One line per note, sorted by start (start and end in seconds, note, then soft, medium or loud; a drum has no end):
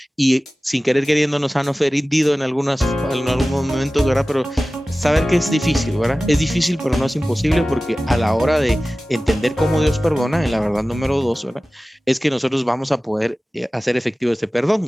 0.46 closed hi-hat medium
1.05 closed hi-hat medium
1.64 closed hi-hat medium
2.23 closed hi-hat medium
2.80 3.03 A#1 medium
2.80 2.91 A#3 medium
2.80 5.12 C#4 medium
2.80 5.12 F4 medium
2.80 5.12 G#4 medium
2.80 5.13 C5 medium
2.80 kick loud
2.80 closed hi-hat medium
2.98 closed hi-hat soft
3.10 muted clean electric guitar stroke soft
3.10 closed hi-hat medium
3.27 3.41 A#1 medium
3.27 3.35 C#4 medium
3.27 closed hi-hat medium
3.40 3.62 F2 medium
3.40 kick loud
3.40 snare loud
3.40 clap medium
3.57 closed hi-hat soft
3.69 3.92 C#2 medium
3.69 3.79 D#4 medium
3.69 closed hi-hat medium
3.85 closed hi-hat medium
3.98 4.21 G#1 medium
3.98 4.08 D#4 medium
3.98 kick loud
3.98 closed hi-hat loud
4.15 muted clean electric guitar stroke soft
4.15 closed hi-hat medium
4.28 closed hi-hat medium
4.44 4.52 C#4 medium
4.44 closed hi-hat soft
4.57 kick loud
4.57 snare loud
4.57 clap medium
4.73 4.81 C#4 medium
4.73 closed hi-hat medium
4.87 5.09 F1 medium
4.87 muted clean electric guitar stroke soft
4.87 open hi-hat medium
5.03 5.11 A#3 medium
5.03 closed hi-hat soft
5.16 5.38 A#1 medium
5.16 7.47 C#4 medium
5.16 7.48 F4 medium
5.16 7.48 G#4 medium
5.16 7.48 D#5 medium
5.16 kick loud
5.16 closed hi-hat medium
5.33 muted clean electric guitar stroke soft
5.33 closed hi-hat soft
5.46 5.55 G#3 medium
5.46 closed hi-hat medium
5.62 5.72 A#1 medium
5.62 5.70 C#4 medium
5.62 closed hi-hat medium
5.75 5.97 G#1 medium
5.75 5.85 A#3 medium
5.75 kick loud
5.75 snare loud
5.75 clap medium
5.91 closed hi-hat soft
6.04 6.26 A#1 medium
6.04 muted clean electric guitar stroke soft
6.04 closed hi-hat medium
6.21 6.28 G#3 medium
6.21 closed hi-hat medium
6.34 6.56 A#1 medium
6.34 kick loud
6.34 closed hi-hat loud
6.50 6.58 A#3 medium
6.50 closed hi-hat medium
6.63 muted clean electric guitar stroke soft
6.63 closed hi-hat medium
6.79 6.87 C#4 medium
6.79 closed hi-hat medium
6.93 7.05 A#2 loud
6.93 kick loud
6.93 snare loud
6.93 clap medium
7.09 closed hi-hat medium
7.22 7.34 G#2 medium
7.22 7.32 C#4 medium
7.22 open hi-hat medium
7.38 7.48 A#1 medium
7.38 closed hi-hat soft
7.51 7.74 D#2 loud
7.51 9.53 C#4 medium
7.51 7.61 D#4 medium
7.51 9.53 F4 medium
7.51 9.54 F#4 medium
7.51 9.54 A#4 medium
7.51 kick loud
7.51 closed hi-hat medium
7.68 closed hi-hat soft
7.81 muted clean electric guitar stroke soft
7.81 closed hi-hat medium
7.97 8.07 D#2 medium
7.97 8.05 C#4 medium
7.97 closed hi-hat medium
8.10 8.32 F#2 medium
8.10 kick loud
8.10 snare loud
8.10 clap medium
8.27 closed hi-hat soft
8.40 8.62 D#2 medium
8.40 8.50 D#4 medium
8.40 closed hi-hat medium
8.56 closed hi-hat medium
8.69 8.91 A#1 medium
8.69 8.79 D#4 medium
8.69 kick loud
8.69 closed hi-hat loud
8.85 muted clean electric guitar stroke soft
8.85 closed hi-hat medium
8.99 closed hi-hat medium
9.15 9.23 C#4 medium
9.15 closed hi-hat soft
9.28 kick loud
9.28 snare loud
9.28 clap medium
9.44 9.52 C#4 medium
9.44 closed hi-hat medium
9.57 9.80 G#1 medium
9.57 11.30 C4 medium
9.57 11.30 D#4 medium
9.57 11.31 F#4 medium
9.57 11.31 A#4 medium
9.57 muted clean electric guitar stroke soft
9.57 open hi-hat medium
9.74 9.82 A#3 medium
9.74 closed hi-hat soft
9.87 10.09 G#1 loud
9.87 kick loud
9.87 closed hi-hat medium
10.03 muted clean electric guitar stroke soft
10.03 closed hi-hat soft
10.16 10.26 G#3 medium
10.16 closed hi-hat medium
10.33 10.43 G#1 loud
10.33 10.40 C4 medium
10.33 closed hi-hat medium
10.46 10.68 A#1 medium
10.46 10.56 A#3 medium
10.46 kick loud
10.46 snare loud
10.46 clap medium
10.62 closed hi-hat soft
10.75 10.97 G#1 medium
10.75 muted clean electric guitar stroke soft
10.75 closed hi-hat medium
10.91 10.99 G#3 medium
10.91 closed hi-hat medium
11.04 11.27 F#2 medium
11.04 kick loud
11.04 closed hi-hat medium
11.21 11.29 A#3 medium
11.21 closed hi-hat soft
11.34 12.22 C4 medium
11.34 12.22 D#4 soft
11.34 12.22 F#4 soft
11.34 12.23 A#4 medium
11.34 muted clean electric guitar stroke soft
11.34 closed hi-hat medium
11.50 11.58 C4 medium
11.50 closed hi-hat soft
11.63 11.76 G#2 loud
11.63 kick loud
11.63 snare medium
11.63 clap medium
11.79 closed hi-hat medium
11.93 12.05 G#1 medium
11.93 12.02 C4 medium
11.93 open hi-hat medium
12.09 12.19 D#2 medium
12.09 closed hi-hat soft